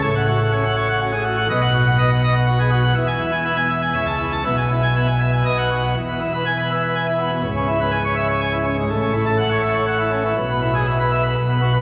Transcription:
<<
  \new Staff \with { instrumentName = "Pipe organ" } { \time 3/4 \key e \major \tempo 4 = 122 << { cis''16 fis''16 fis'16 fis''16 cis''16 fis''16 cis''16 fis''16 fis'16 gis'16 fis'16 fis''16 | dis''16 fis''16 fis'16 fis''16 dis''16 fis''16 dis''16 fis''16 fis'16 gis'16 fis'16 fis''16 | e''16 gis''16 e'16 gis''16 e''16 gis''16 e''16 gis''16 e''16 a''16 e'16 a''16 | e''16 gis''16 e'16 gis''16 e''16 gis''16 e''16 gis''16 dis''16 fis''16 fis'16 fis''16 |
r4 gis''16 r4. r16 | r4 gis''16 r4. r16 | r4 fis''16 r4. r16 | r4 e''16 r4. b'16 | } \\ { a,4 cis'16 r8. cis'16 r8. | b,4 b16 r8. b16 r8. | e,4 b16 r8. cis4 | b,4 b16 r8. b,4 |
e,16 b16 e'16 b'16 r16 b'16 e''16 b'16 gis''16 e'16 b16 b,16 | cis,16 cis'16 e'16 b'16 r16 cis''16 e''16 cis''16 gis''16 e'16 cis'16 gis,16 | a,16 cis'16 e'16 a'16 r16 cis''16 e''16 cis''16 fis''16 e'16 cis'16 e16 | b,16 b16 e'16 gis'16 r16 b'16 e''16 b'16 b,16 b16 fis'16 r16 | } >> }
  \new Staff \with { instrumentName = "Pipe organ" } { \clef bass \time 3/4 \key e \major a,,2. | b,,2. | e,,2 cis,4 | b,,2 b,,4 |
e,,2. | cis,,2. | a,,2. | b,,2 b,,4 | }
>>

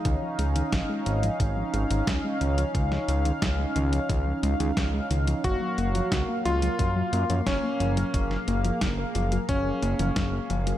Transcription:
<<
  \new Staff \with { instrumentName = "Electric grand piano" } { \time 4/4 \key des \major \tempo 4 = 89 r1 | r1 | ges'4. f'4. des'4~ | des'8 r4. des'2 | }
  \new Staff \with { instrumentName = "Analog synth pad" } { \time 4/4 \key des \major << { <ees' f''>1~ | <ees' f''>1 | ges1 | aes'1 | } \\ { des'1~ | des'1 | bes1~ | bes1 | } >> }
  \new Staff \with { instrumentName = "Synth arpeggio sound" } { \clef bass \time 4/4 \key des \major ees16 f16 aes16 ees16 f16 aes16 ees16 f16 ees16 f16 aes16 ees16 f16 aes16 ees16 f16 | ees16 f16 aes16 ees16 f16 aes16 ees16 f16 ees16 f16 aes16 ees16 f16 aes16 ees16 f16 | f16 ges16 bes16 f16 ges16 bes16 f16 ges16 f16 ges16 bes16 f16 ges16 bes16 f16 ges16 | f16 ges16 bes16 f16 ges16 bes16 f16 ges16 f16 ges16 bes16 f16 ges16 bes16 f16 ges16 | }
  \new Staff \with { instrumentName = "Analog synth bass" } { \clef bass \time 4/4 \key des \major des,16 r16 des,16 r16 aes,,16 r16 aes,,16 r16 aes,,16 r16 aes,,16 aes,,16 des,16 r16 des,16 r16 | des,16 r16 des,16 r16 des,16 r16 des,16 r16 des,16 r16 des,16 des,16 des,16 r16 des,16 r16 | ges,,16 r16 ges,,16 r16 des,16 r16 des,16 r16 ges,16 r16 ges,16 ges,16 ges,,16 r16 ges,,16 r16 | ges,,16 r16 ges,,16 r16 ges,,16 r16 ges,,16 r16 ges,,16 r16 ges,,16 ges,,16 ges,,16 r16 ges,,16 r16 | }
  \new DrumStaff \with { instrumentName = "Drums" } \drummode { \time 4/4 <hh bd>8 hh16 hh16 <hh bd sn>8 hh16 hh16 <hh bd>8 hh16 hh16 <hh bd sn>8 hh16 hh16 | <hh bd>16 sn16 hh16 hh16 <hh bd sn>8 hh16 hh16 <hh bd>8 hh16 hh16 <hh bd sn>8 hh16 hh16 | <hh bd>8 hh16 hh16 <hh bd sn>8 hh16 hh16 <hh bd>8 hh16 hh16 <hh bd sn>8 hh16 hh16 | <hh bd>16 sn16 hh16 hh16 <hh bd sn>8 hh16 hh16 <hh bd>8 hh16 hh16 <hh bd sn>8 hh16 hh16 | }
>>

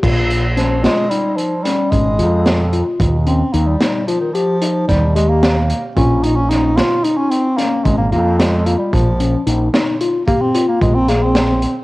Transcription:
<<
  \new Staff \with { instrumentName = "Tine electric piano" } { \time 11/8 \key bes \dorian \tempo 4 = 111 f'4 des'8 f'8 ees'4 des'4 f'4 f'8~ | f'8 des'8 ees'8 ees'8 f'8 g'8 ees'4 g'4 r8 | f'4 des'8 f'8 ees'4 des'4 f'4 f'8~ | f'8 des'8 ees'8 ees'8 f'8 g'8 f'4 aes'4 r8 | }
  \new Staff \with { instrumentName = "Bass clarinet" } { \time 11/8 \key bes \dorian r4 f8 aes8 g8 f8 g8 aes4. r8 | r8 c'8 bes16 g8. f16 ees16 f4 g8 aes16 bes4 r16 | des'8 ees'16 des'16 ees'8 f'8 ees'16 des'16 c'8 bes8 aes16 bes16 bes8 aes8 bes16 g16 | f4 r4. bes16 c'8 bes16 aes16 c'16 bes16 c'4 r16 | }
  \new Staff \with { instrumentName = "Fingered electric bass" } { \clef bass \time 11/8 \key bes \dorian bes,,2 r4. aes,,8 f,4. | ees,4 ees,8 r2 ees,2 | bes,,2 r4. aes,,8 f,4. | bes,,4 bes,,8 r2 bes,,2 | }
  \new DrumStaff \with { instrumentName = "Drums" } \drummode { \time 11/8 <cymc bd>8 hh8 <hh sn>8 <hh sn>8 hh8 hh8 <hh sn>8 <hh bd>8 hh8 <hh sn>8 hh8 | <hh bd>8 hh8 hh8 <hh sn>8 hh8 hh8 hh8 <hh bd sn>8 hh8 <hh sn>8 hh8 | <hh bd>8 hh8 <hh sn>8 <hh sn>8 hh8 hh8 <hh sn>8 <hh bd>8 hh8 <hh sn>8 hh8 | <hh bd>8 hh8 hh8 <hh sn>8 hh8 <hh bd>8 hh8 <hh bd>8 <hh sn>8 <hh sn>8 hh8 | }
>>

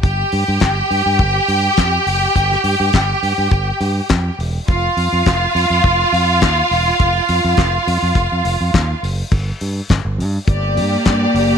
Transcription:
<<
  \new Staff \with { instrumentName = "String section" } { \time 4/4 \key g \minor \tempo 4 = 104 <g' g''>1~ | <g' g''>2.~ <g' g''>8 r8 | <f' f''>1~ | <f' f''>2.~ <f' f''>8 r8 |
r2 <bes g' d''>2 | }
  \new Staff \with { instrumentName = "Fingered electric bass" } { \clef bass \time 4/4 \key g \minor g,,8 g,16 g,16 g,,8 g,16 g,16 g,,8 g,8 f,8 fis,,8 | g,,8 g,16 g,16 g,,8 g,16 g,16 g,,8 g,8 f,8 e,,8 | f,,8 f,16 f,16 f,,8 f,16 f,16 f,,8 f,8 ees,8 e,,8 | f,,8 f,16 f,16 f,,8 f,16 f,16 f,,16 f,16 f,,16 f,16 ees,8 ges,,8 |
g,,8 g,8 g,,16 g,,16 g,8 g,,8 g,8 g,8 fis,,8 | }
  \new DrumStaff \with { instrumentName = "Drums" } \drummode { \time 4/4 <hh bd>8 hho8 <hc hh bd sn>8 hho8 <hh bd>8 hho8 <hc hh bd sn>8 hho8 | <hh bd>16 sn16 hho8 <hc hh bd sn>8 hho8 <hh bd>8 hho8 <hc hh bd sn>8 hho8 | <hh bd>8 hho8 <hc hh bd sn>8 hho8 <hh bd>8 hho8 <hc hh bd sn>8 hho8 | <hh bd>8 hho8 <hc hh bd sn>8 hho8 <hh bd>8 hho8 <hc hh bd sn>8 hho8 |
<cymc bd>8 hho8 <hc hh bd sn>8 hho8 <hh bd>8 hho8 <hc hh bd sn>8 hho8 | }
>>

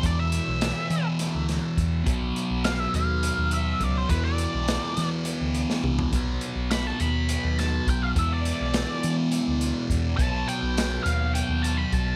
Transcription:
<<
  \new Staff \with { instrumentName = "Lead electric guitar" } { \time 7/8 \key e \minor \tempo 4 = 104 d''16 e''4. r4. r16 | r4 f''16 e''16 f''4 e''8 d''16 c''16 | b'16 d''4. r4. r16 | r4 b''16 a''16 b''4 a''8 g''16 f''16 |
e''16 d''4. r4. r16 | a''8 g''4 f''8 g''8 a''16 b''16 a''8 | }
  \new Staff \with { instrumentName = "Distorted electric guitar" } { \clef bass \time 7/8 \key e \minor <e, b, e>2.~ <e, b, e>8 | <b, fis b>2.~ <b, fis b>8 | <e, b, e>2.~ <e, b, e>8 | <b, fis b>2.~ <b, fis b>8 |
<e, b, e>2.~ <e, b, e>8 | <b, fis b>2.~ <b, fis b>8 | }
  \new Staff \with { instrumentName = "Picked electric bass" } { \clef bass \time 7/8 \key e \minor e,8. b,,8 r16 e8. d,8 r16 e,8 | b,,8 r16 b,,8. dis,8. dis,8. cis,8 | e,8. b,,8 r16 e8. d,8 r16 c,8 | b,,8 r16 b,,8. dis,8. dis,8. b,,8 |
e,8. b,,8 r16 e8. d,8 r16 e,8 | b,,8 r16 b,,8. dis,8. dis,8. b,,8 | }
  \new DrumStaff \with { instrumentName = "Drums" } \drummode { \time 7/8 <hh bd>8 hh8 <hh sn>8 hh8 <hh sn>8 <hh sn>8 <hh bd>8 | <hh bd>8 hh8 <hh sn>8 hh8 hh8 hh8 <hh bd>8 | <hh bd>8 hh8 <hh sn>8 <hh sn>8 hh8 hh16 sn16 toml16 tomfh16 | <hh bd>8 hh8 <hh sn>8 hh8 hh8 <hh sn>8 <hh bd>8 |
<hh bd>8 hh8 <hh sn>8 hh8 hh8 hh8 <hh bd>8 | <hh bd>8 hh8 <hh sn>8 hh8 hh8 hh8 <hh bd>8 | }
>>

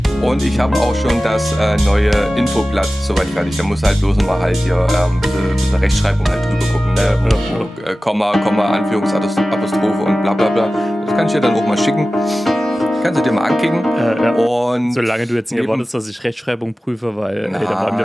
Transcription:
<<
  \new Staff \with { instrumentName = "Grand piano" } { \time 6/8 \key ees \major \tempo 4. = 58 <des' aes'>4 <ees' c''>8 <f' des''>4. | <f' des''>4. r4. | <ees' bes'>4 <ees' c''>8 <ees' bes'>4. | <bes' ees''>2~ <bes' ees''>8 r8 |
<g d' ees'>8 <g d' ees'>8 <g d' ees'>8 <g d' ees'>8 <g d' ees'>8 <g d' ees'>8 | <aes ees' f'>8 <aes ees' f'>8 <aes ees' f'>8 <aes ees' f'>8 <aes ees' f'>8 <aes ees' f'>8 | <bes c' ees'>8 <bes c' ees'>8 <bes c' ees'>8 <bes c' ees'>8 <bes c' ees'>8 <bes c' ees'>8 | }
  \new Staff \with { instrumentName = "Grand piano" } { \clef bass \time 6/8 \key ees \major <f aes>4. r4. | <f aes des'>8 r4 <f aes des'>8 r4 | <f bes>2. | <f bes ees'>8 r4 <f bes ees'>8 r4 |
r2. | r2. | r2. | }
  \new Staff \with { instrumentName = "Upright bass" } { \clef bass \time 6/8 \key ees \major des,4. ees,4 c,8 | des,4. ees,4 aes,,8 | bes,,4. c,4 aes,,8 | bes,,4. r4. |
r2. | r2. | r2. | }
  \new DrumStaff \with { instrumentName = "Drums" } \drummode { \time 6/8 <hh bd>8 hh8 hh8 <hh ss>8 hh8 hh8 | <hh bd>8 hh8 hh8 <hh ss>8 hh8 hh8 | <hh bd>8 hh8 hh8 <hh ss>8 hh8 hh8 | <hh bd>8 hh8 hh8 <cymc bd>4. |
r4. r4. | r4. r4. | r4. r4. | }
>>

